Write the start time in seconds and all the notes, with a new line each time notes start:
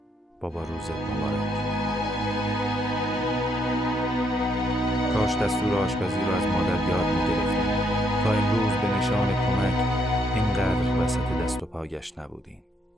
0.52 G#1 G#2 B3 D#4 B4
0.56 G#5
3.31 B1 B2
3.99 F#5
6.06 G#1 G#2 B3 D#4 B4 G#5
8.86 B1 B2 F#5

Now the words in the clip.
بابا روزت مبارک. کاش دستور آشپزی را از مادر یاد می گرفتیم تا امروز به نشان کمک اینقدر وسط دست و پایش نبودیم.